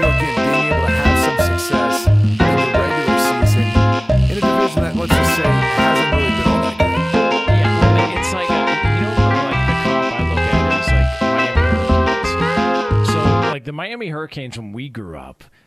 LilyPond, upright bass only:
\new Staff \with { instrumentName = "Upright bass" } { \clef bass \time 4/4 \key f \minor \tempo 4 = 177 c,8 r4. e,4 e,8 r8 | f,8 r4. aes,4 aes,8 r8 | f,8 r4. aes,4 aes,8 r8 | c,8 r4. e,4 e,8 r8 |
c,8 r4. e,4 e,8 r8 | f,8 r4. aes,4 aes,8 r8 | f,8 r4. aes,4 aes,8 r8 | c,8 r4. e,4 e,8 r8 |
c,8 r4. e,4 e,8 r8 | f,8 r4. aes,4 aes,8 r8 | }